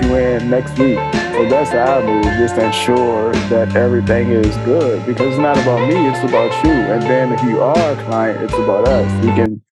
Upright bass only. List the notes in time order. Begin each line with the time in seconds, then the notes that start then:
0.03 D2
1.13 E2
2.23 F#2
3.34 G2
4.44 A2
5.55 B2
6.65 C#3
7.76 A2
8.86 G2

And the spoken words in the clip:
you in next week. So that's how I move, just to ensure that everything is good because it's not about me, it's about you. And then if you are a client, it's about us. We can